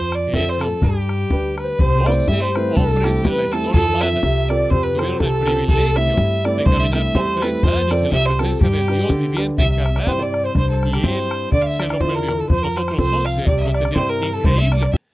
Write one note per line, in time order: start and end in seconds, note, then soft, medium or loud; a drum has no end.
0.00 0.25 F2 loud
0.00 0.79 F3 medium
0.00 0.11 C5 medium
0.00 0.16 C5 loud
0.12 0.34 D5 medium
0.12 bodhran medium
0.34 0.74 F2 medium
0.34 0.81 C4 medium
0.34 0.81 F4 medium
0.34 0.82 A4 medium
0.34 0.51 E5 medium
0.34 bodhran medium
0.49 0.64 C5 medium
0.49 0.62 C5 medium
0.61 0.85 A4 medium
0.61 0.82 A4 medium
0.61 bodhran medium
0.82 1.22 G2 loud
0.82 1.77 G3 medium
0.82 1.58 G4 medium
0.82 1.55 G4 medium
0.82 bodhran medium
1.09 bodhran medium
1.30 1.71 D2 medium
1.30 1.78 D4 soft
1.30 1.79 G4 soft
1.30 1.79 B4 medium
1.30 bodhran medium
1.58 1.82 B4 medium
1.58 1.66 B4 medium
1.58 bodhran medium
1.65 1.71 C5 medium
1.70 1.81 B4 medium
1.79 2.20 C2 loud
1.79 2.27 C3 medium
1.79 2.30 C5 medium
1.79 2.08 C5 loud
1.79 bodhran medium
2.06 2.46 A3 soft
2.06 2.46 C4 soft
2.06 2.46 E4 medium
2.06 2.29 D5 medium
2.06 bodhran medium
2.28 2.68 G2 medium
2.28 2.76 G3 medium
2.28 2.41 E5 loud
2.28 2.44 E5 medium
2.28 bodhran medium
2.42 2.56 C5 medium
2.42 2.77 C5 medium
2.55 2.95 A3 soft
2.55 2.95 C4 soft
2.55 2.95 E4 medium
2.55 2.77 B4 medium
2.55 bodhran medium
2.76 3.17 C2 loud
2.76 3.24 G2 medium
2.76 3.04 A4 loud
2.76 3.22 A4 medium
2.76 bodhran medium
3.03 3.43 A3 soft
3.03 3.44 C4 soft
3.03 3.44 E4 medium
3.03 3.26 G4 medium
3.03 bodhran medium
3.25 3.66 E2 medium
3.25 3.73 G3 medium
3.25 3.54 B4 loud
3.25 3.51 B4 medium
3.25 bodhran loud
3.52 3.70 A3 soft
3.52 3.70 C4 soft
3.52 3.70 E4 medium
3.52 3.72 A4 loud
3.52 3.72 A4 medium
3.52 bodhran medium
3.72 4.14 F2 loud
3.72 4.21 F3 medium
3.72 4.02 A4 loud
3.72 3.95 A4 medium
3.72 bodhran loud
3.94 4.04 F5 medium
4.01 4.41 C4 soft
4.01 4.41 F4 soft
4.01 4.41 A4 soft
4.01 4.50 E5 loud
4.01 4.50 E5 medium
4.01 bodhran medium
4.23 4.63 C2 medium
4.23 4.69 C3 medium
4.23 bodhran medium
4.49 4.89 C4 medium
4.49 4.89 F4 medium
4.49 4.89 A4 medium
4.49 4.72 D5 loud
4.49 4.73 D5 medium
4.49 bodhran medium
4.70 5.12 F2 loud
4.70 5.18 C3 medium
4.70 4.85 C5 loud
4.70 4.87 C5 medium
4.70 bodhran medium
4.83 4.99 B4 medium
4.83 5.01 B4 medium
4.97 5.37 C4 medium
4.97 5.37 F4 soft
4.97 5.38 A4 medium
4.97 5.19 C5 medium
4.97 5.21 C5 medium
4.97 bodhran medium
5.19 5.60 C2 medium
5.19 5.67 C3 medium
5.19 5.65 A4 loud
5.19 5.69 A4 medium
5.19 bodhran medium
5.47 5.64 C4 soft
5.47 5.65 F4 soft
5.47 5.65 A4 soft
5.47 bodhran medium
5.68 6.09 C2 loud
5.68 6.16 C3 medium
5.68 5.97 A4 loud
5.68 5.98 A4 medium
5.68 bodhran medium
5.95 6.35 A3 soft
5.95 6.35 C4 soft
5.95 6.35 E4 soft
5.95 6.46 E5 medium
5.95 bodhran medium
6.17 6.57 G2 medium
6.17 6.64 G3 medium
6.17 bodhran medium
6.44 6.83 A3 medium
6.44 6.84 C4 soft
6.44 6.84 E4 medium
6.44 6.65 D5 medium
6.44 6.67 D5 loud
6.44 bodhran medium
6.66 7.06 C2 medium
6.66 7.13 G2 medium
6.66 6.81 C5 loud
6.66 6.78 C5 medium
6.66 bodhran loud
6.80 6.93 E5 loud
6.80 6.93 E5 medium
6.93 7.32 A3 soft
6.93 7.33 C4 soft
6.93 7.33 E4 medium
6.93 7.18 E5 medium
6.93 7.17 E5 medium
6.93 bodhran medium
7.15 7.54 E2 medium
7.15 7.62 G3 medium
7.15 7.44 C5 loud
7.15 7.43 C5 medium
7.15 bodhran medium
7.42 7.59 A3 medium
7.42 7.59 C4 medium
7.42 7.60 E4 medium
7.42 7.65 B4 medium
7.42 bodhran medium
7.63 8.03 F2 loud
7.63 8.11 F3 medium
7.63 7.93 C5 loud
7.63 8.09 C5 medium
7.63 bodhran medium
7.91 8.30 C4 medium
7.91 8.30 F4 soft
7.91 8.30 A4 medium
7.91 8.11 D5 medium
7.91 bodhran medium
8.11 8.52 C2 loud
8.11 8.59 C3 medium
8.11 8.27 E5 loud
8.11 8.25 E5 medium
8.11 bodhran medium
8.26 8.41 C5 medium
8.39 8.56 C4 medium
8.39 8.57 F4 soft
8.39 8.60 A4 medium
8.39 8.62 A4 medium
8.39 8.57 A4 medium
8.39 bodhran medium
8.60 9.01 G2 loud
8.60 9.08 G3 medium
8.60 9.36 G4 medium
8.60 9.33 G4 medium
8.60 bodhran medium
8.88 9.27 D4 soft
8.88 9.28 G4 soft
8.88 9.28 B4 soft
8.88 bodhran medium
9.09 9.49 D2 medium
9.09 9.56 D3 medium
9.09 bodhran medium
9.37 9.54 D4 medium
9.37 9.54 G4 soft
9.37 9.54 B4 soft
9.37 bodhran medium
9.57 9.98 C2 loud
9.57 10.52 C3 medium
9.57 9.70 E5 medium
9.57 9.71 E5 loud
9.57 bodhran medium
9.71 9.94 E5 medium
9.71 9.98 E5 medium
9.86 bodhran medium
9.95 10.05 D5 medium
9.95 10.09 D5 medium
9.95 bodhran medium
10.06 10.46 G2 medium
10.06 10.54 C4 medium
10.06 10.54 E4 soft
10.06 10.54 G4 medium
10.06 10.21 C5 medium
10.06 10.24 C5 medium
10.06 bodhran medium
10.19 10.46 D5 medium
10.19 10.47 D5 medium
10.34 bodhran medium
10.44 10.55 C5 medium
10.55 10.95 C2 loud
10.55 11.49 G2 medium
10.55 10.91 C5 medium
10.55 10.68 C5 medium
10.55 bodhran medium
10.70 10.95 A4 medium
10.83 bodhran medium
10.93 11.05 G4 medium
10.93 11.03 G4 medium
10.93 bodhran medium
11.04 11.44 G2 medium
11.04 11.51 C4 medium
11.04 11.51 E4 soft
11.04 11.51 G4 medium
11.04 11.51 C5 loud
11.04 11.49 C5 medium
11.04 bodhran medium
11.31 bodhran medium
11.52 11.92 D2 loud
11.52 12.46 D3 medium
11.52 11.63 D5 loud
11.52 11.65 D5 medium
11.52 bodhran medium
11.62 11.68 F5 medium
11.66 11.81 E5 medium
11.79 12.02 D5 medium
11.79 bodhran medium
11.90 bodhran medium
12.00 12.41 E2 loud
12.00 12.48 D4 medium
12.00 12.49 E4 medium
12.00 12.49 F4 medium
12.00 12.16 C5 loud
12.00 12.15 C5 medium
12.00 bodhran medium
12.14 12.39 A#4 medium
12.14 12.41 A#4 medium
12.29 bodhran medium
12.38 12.50 A4 medium
12.38 12.48 A4 medium
12.49 12.89 F2 medium
12.49 13.44 F3 medium
12.49 12.64 C5 loud
12.49 12.63 C5 medium
12.49 bodhran medium
12.62 12.75 A#4 medium
12.62 12.77 A#4 medium
12.76 12.97 C5 medium
12.76 12.96 C5 medium
12.76 bodhran medium
12.88 bodhran medium
12.97 13.38 C2 medium
12.97 13.45 C4 soft
12.97 13.45 F4 soft
12.97 13.46 A4 medium
12.97 13.26 C5 loud
12.97 13.27 C5 medium
12.97 bodhran medium
13.25 13.45 F5 medium
13.25 13.47 F5 medium
13.25 bodhran medium
13.46 13.87 C2 medium
13.46 14.41 C3 medium
13.46 13.62 D5 medium
13.46 13.59 D5 loud
13.46 bodhran medium
13.59 13.73 E5 medium
13.59 13.76 E5 medium
13.73 13.91 D5 medium
13.73 13.94 D5 medium
13.73 bodhran soft
13.85 bodhran medium
13.92 14.36 G2 medium
13.92 14.43 C4 medium
13.92 14.43 E4 medium
13.92 14.11 C5 loud
13.92 14.11 C5 medium
13.92 13.96 D5 medium
13.92 13.97 D5 medium
13.92 bodhran medium
13.96 14.43 G4 medium
14.09 14.35 A#4 medium
14.09 14.34 A#4 medium
14.23 bodhran medium
14.33 14.46 A4 medium
14.44 14.84 C2 loud
14.44 14.97 G2 medium
14.44 14.60 C5 loud
14.44 14.59 C5 medium
14.44 bodhran medium
14.58 14.74 E5 medium
14.72 14.92 D5 medium
14.72 14.94 D5 medium
14.72 bodhran medium
14.83 bodhran medium
14.93 14.97 G2 medium
14.93 14.97 C4 medium
14.93 14.97 E5 loud
14.93 14.97 E5 medium
14.93 bodhran medium